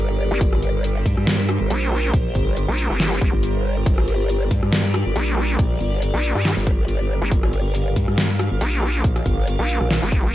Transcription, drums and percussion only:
0.41 kick loud
0.41 closed hi-hat medium
0.53 cross-stick medium
0.62 closed hi-hat medium
0.84 closed hi-hat medium
1.06 kick medium
1.06 open hi-hat medium
1.17 cross-stick soft
1.27 snare loud
1.27 closed hi-hat medium
1.49 cross-stick medium
1.49 closed hi-hat medium
1.70 closed hi-hat medium
1.92 cross-stick medium
2.14 kick loud
2.14 closed hi-hat medium
2.35 kick medium
2.35 closed hi-hat medium
2.57 closed hi-hat medium
2.78 open hi-hat medium
2.90 cross-stick medium
3.00 snare loud
3.00 closed hi-hat medium
3.21 kick loud
3.21 closed hi-hat medium
3.43 closed hi-hat medium
3.86 kick loud
3.86 closed hi-hat medium
3.98 cross-stick medium
4.08 closed hi-hat soft
4.29 closed hi-hat medium
4.51 kick medium
4.51 open hi-hat medium
4.63 cross-stick medium
4.73 snare loud
4.73 closed hi-hat medium
4.94 cross-stick medium
4.94 closed hi-hat medium
5.16 closed hi-hat medium
5.37 cross-stick medium
5.59 kick loud
5.59 closed hi-hat medium
5.80 closed hi-hat soft
6.02 closed hi-hat medium
6.24 open hi-hat medium
6.35 cross-stick medium
6.45 snare loud
6.45 closed hi-hat medium
6.67 kick loud
6.67 closed hi-hat medium
6.88 closed hi-hat medium
7.32 kick loud
7.32 closed hi-hat medium
7.43 cross-stick medium
7.53 closed hi-hat soft
7.75 closed hi-hat medium
7.96 kick medium
7.96 open hi-hat medium
8.08 cross-stick medium
8.18 snare loud
8.18 closed hi-hat medium
8.39 cross-stick medium
8.39 closed hi-hat soft
8.61 closed hi-hat medium
8.83 cross-stick medium
9.04 kick loud
9.04 closed hi-hat medium
9.16 cross-stick medium
9.16 closed hi-hat soft
9.26 kick medium
9.26 closed hi-hat medium
9.47 closed hi-hat medium
9.69 open hi-hat loud
9.81 cross-stick medium
9.91 snare loud
9.91 closed hi-hat medium
10.12 kick loud
10.12 closed hi-hat medium

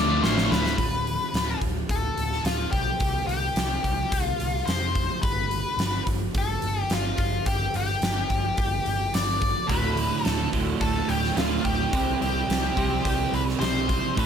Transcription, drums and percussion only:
0.24 snare medium
0.38 snare medium
0.52 snare loud
0.66 snare medium
0.78 kick loud
0.78 open hi-hat medium
1.07 open hi-hat soft
1.34 snare medium
1.34 open hi-hat medium
1.62 kick medium
1.62 open hi-hat soft
1.89 kick medium
1.89 open hi-hat medium
2.18 open hi-hat soft
2.32 snare soft
2.45 snare medium
2.45 open hi-hat medium
2.73 kick medium
2.73 open hi-hat soft
3.00 kick medium
3.00 open hi-hat medium
3.29 open hi-hat soft
3.56 snare loud
3.56 open hi-hat medium
3.84 kick medium
3.84 open hi-hat soft
4.12 kick loud
4.12 open hi-hat medium
4.40 open hi-hat soft
4.68 snare medium
4.68 open hi-hat medium
4.95 kick medium
4.95 open hi-hat soft
5.23 kick loud
5.23 open hi-hat medium
5.51 open hi-hat soft
5.79 snare loud
5.79 open hi-hat medium
6.07 kick medium
6.07 open hi-hat soft
6.34 kick medium
6.34 open hi-hat medium
6.62 open hi-hat soft
6.90 snare medium
6.90 open hi-hat medium
7.18 kick medium
7.18 open hi-hat soft
7.46 kick loud
7.46 open hi-hat medium
7.74 open hi-hat soft
8.02 snare medium
8.02 open hi-hat medium
8.30 kick medium
8.30 open hi-hat soft
8.57 kick loud
8.57 open hi-hat medium
8.86 open hi-hat soft
9.14 snare medium
9.14 open hi-hat medium
9.29 snare soft
9.42 kick medium
9.42 open hi-hat soft
9.69 kick loud
9.69 open hi-hat medium
9.97 open hi-hat soft
10.25 snare medium
10.25 open hi-hat medium
10.53 kick medium
10.53 open hi-hat soft
10.81 kick medium
10.81 open hi-hat medium
11.09 open hi-hat soft
11.24 snare soft
11.37 snare loud
11.37 open hi-hat medium
11.65 kick medium
11.65 open hi-hat soft
11.93 kick loud
11.93 open hi-hat medium
12.22 open hi-hat soft
12.50 snare medium
12.50 open hi-hat medium
12.77 kick medium
12.77 open hi-hat soft
13.05 kick medium
13.05 open hi-hat medium
13.34 open hi-hat soft
13.49 snare soft
13.61 snare loud
13.61 open hi-hat medium
13.76 snare soft
13.89 kick medium
13.89 open hi-hat medium
14.17 kick loud
14.17 open hi-hat medium

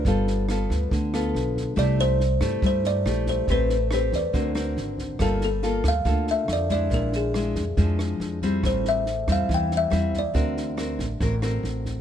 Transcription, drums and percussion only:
0.05 kick medium
0.05 snare soft
0.27 snare soft
0.49 cross-stick medium
0.49 snare soft
0.70 kick soft
0.70 snare soft
0.91 kick medium
0.91 snare soft
1.14 cross-stick soft
1.14 snare soft
1.35 snare soft
1.56 kick soft
1.56 snare soft
1.77 kick soft
1.77 cross-stick soft
1.77 snare soft
1.99 snare soft
2.20 snare soft
2.41 kick soft
2.41 cross-stick medium
2.41 snare soft
2.62 kick medium
2.62 snare soft
2.84 snare soft
3.06 cross-stick medium
3.06 snare soft
3.26 kick soft
3.26 snare soft
3.47 kick medium
3.47 snare soft
3.69 snare soft
3.91 cross-stick medium
3.91 snare soft
4.12 kick soft
4.12 snare soft
4.34 kick medium
4.34 snare soft
4.55 cross-stick soft
4.55 snare soft
4.77 snare soft
4.98 kick soft
4.98 snare soft
5.19 kick soft
5.19 cross-stick medium
5.19 snare soft
5.41 snare soft
5.63 snare soft
5.84 kick soft
5.84 cross-stick medium
5.84 snare soft
6.05 kick medium
6.05 snare soft
6.27 snare soft
6.48 cross-stick medium
6.48 snare soft
6.69 kick soft
6.69 snare soft
6.90 kick soft
6.90 snare soft
7.13 snare soft
7.34 cross-stick medium
7.34 snare soft
7.55 kick soft
7.55 snare soft
7.77 kick medium
7.77 snare soft
7.99 cross-stick soft
7.99 snare soft
8.20 snare soft
8.42 kick soft
8.42 snare soft
8.63 kick medium
8.63 cross-stick soft
8.63 snare soft
8.85 snare soft
9.06 snare soft
9.28 kick soft
9.28 cross-stick medium
9.28 snare soft
9.49 kick medium
9.49 snare soft
9.71 snare soft
9.92 cross-stick medium
9.92 snare soft
10.13 kick soft
10.13 snare soft
10.35 kick medium
10.35 snare soft
10.57 snare soft
10.78 cross-stick medium
10.78 snare soft
10.99 kick soft
10.99 snare soft
11.20 kick soft
11.20 snare soft
11.42 cross-stick soft
11.42 snare soft
11.64 snare soft
11.85 kick soft
11.85 snare soft

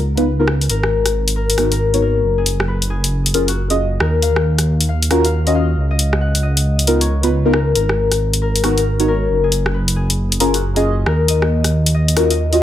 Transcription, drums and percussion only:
0.17 closed hi-hat soft
0.48 cross-stick medium
0.61 closed hi-hat soft
0.70 closed hi-hat medium
0.83 cross-stick medium
1.06 cross-stick soft
1.06 closed hi-hat medium
1.28 closed hi-hat medium
1.50 closed hi-hat medium
1.58 cross-stick soft
1.58 closed hi-hat medium
1.72 closed hi-hat soft
1.94 closed hi-hat soft
2.46 closed hi-hat medium
2.60 cross-stick medium
2.82 closed hi-hat medium
3.04 closed hi-hat medium
3.26 closed hi-hat medium
3.34 closed hi-hat medium
3.48 closed hi-hat soft
3.70 closed hi-hat soft
4.00 cross-stick medium
4.22 closed hi-hat medium
4.36 cross-stick medium
4.58 cross-stick soft
4.58 closed hi-hat medium
4.81 closed hi-hat medium
5.03 closed hi-hat medium
5.11 cross-stick medium
5.11 closed hi-hat medium
5.25 closed hi-hat soft
5.47 closed hi-hat soft
5.99 closed hi-hat medium
6.13 cross-stick medium
6.35 closed hi-hat medium
6.57 closed hi-hat medium
6.79 closed hi-hat medium
6.87 closed hi-hat medium
7.01 closed hi-hat soft
7.23 closed hi-hat soft
7.54 cross-stick medium
7.75 closed hi-hat medium
7.89 cross-stick soft
8.12 cross-stick soft
8.12 closed hi-hat medium
8.33 closed hi-hat medium
8.56 closed hi-hat medium
8.64 cross-stick soft
8.64 closed hi-hat medium
8.78 closed hi-hat soft
9.00 closed hi-hat soft
9.52 closed hi-hat medium
9.66 cross-stick soft
9.88 closed hi-hat medium
10.10 closed hi-hat medium
10.32 closed hi-hat medium
10.40 closed hi-hat medium
10.54 closed hi-hat soft
10.76 closed hi-hat soft
11.06 cross-stick medium
11.28 closed hi-hat medium
11.42 cross-stick medium
11.64 cross-stick soft
11.64 closed hi-hat medium
11.86 closed hi-hat medium
12.08 closed hi-hat medium
12.17 cross-stick soft
12.17 closed hi-hat medium
12.30 closed hi-hat medium
12.53 closed hi-hat soft

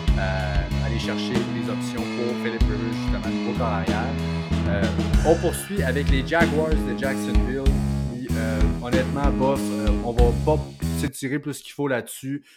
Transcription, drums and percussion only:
0.08 kick loud
0.08 crash medium
0.40 crash medium
0.55 kick medium
0.71 crash medium
1.03 crash medium
1.34 snare loud
1.34 crash medium
1.66 crash soft
1.97 crash medium
2.29 crash medium
2.60 kick loud
2.60 crash medium
2.92 crash medium
3.08 kick medium
3.23 crash medium
3.55 crash medium
3.87 snare medium
3.87 crash medium
4.19 crash medium
4.51 snare medium
4.66 mid tom medium
4.82 snare medium
4.98 snare medium
5.13 kick loud
5.13 crash loud
5.77 open hi-hat medium
6.09 kick medium
6.40 snare loud
6.40 open hi-hat medium
6.72 kick medium
7.03 open hi-hat medium
7.35 kick loud
7.66 kick loud
7.66 open hi-hat medium
8.29 open hi-hat medium
8.61 kick medium
8.92 snare loud
8.92 open hi-hat medium
9.24 kick medium
9.41 snare soft
9.56 open hi-hat medium
9.87 kick medium
10.18 kick loud
10.18 open hi-hat medium
10.82 open hi-hat medium

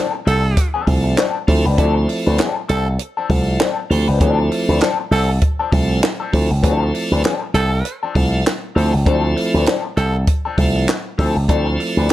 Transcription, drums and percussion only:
0.27 closed hi-hat medium
0.57 kick medium
0.57 closed hi-hat loud
0.87 kick medium
0.87 open hi-hat medium
1.17 snare loud
1.17 clap loud
1.17 closed hi-hat medium
1.48 kick loud
1.48 open hi-hat medium
1.78 kick loud
1.78 closed hi-hat medium
2.09 open hi-hat medium
2.38 snare loud
2.38 clap medium
2.38 closed hi-hat medium
2.69 closed hi-hat medium
2.99 closed hi-hat loud
3.30 kick medium
3.30 open hi-hat medium
3.60 snare loud
3.60 clap loud
3.60 closed hi-hat medium
3.91 open hi-hat medium
4.21 kick loud
4.21 closed hi-hat medium
4.52 open hi-hat medium
4.81 snare loud
4.81 clap medium
4.81 closed hi-hat medium
5.12 open hi-hat medium
5.41 kick medium
5.41 closed hi-hat loud
5.72 kick medium
5.72 open hi-hat medium
6.03 snare loud
6.03 clap loud
6.03 closed hi-hat medium
6.33 kick medium
6.33 open hi-hat medium
6.64 kick loud
6.64 closed hi-hat loud
6.95 open hi-hat medium
7.24 snare loud
7.24 clap loud
7.24 closed hi-hat medium
7.55 closed hi-hat medium
7.85 closed hi-hat medium
8.15 kick medium
8.15 open hi-hat medium
8.46 snare loud
8.46 clap loud
8.46 closed hi-hat medium
8.77 open hi-hat medium
9.06 kick loud
9.06 closed hi-hat medium
9.37 open hi-hat medium
9.66 snare loud
9.66 clap medium
9.66 closed hi-hat medium
9.98 closed hi-hat medium
10.27 kick loud
10.27 closed hi-hat medium
10.58 kick medium
10.58 open hi-hat medium
10.88 snare loud
10.88 clap loud
10.88 closed hi-hat medium
11.19 kick loud
11.19 open hi-hat medium
11.49 kick loud
11.49 closed hi-hat medium
11.80 open hi-hat medium
12.09 closed hi-hat medium

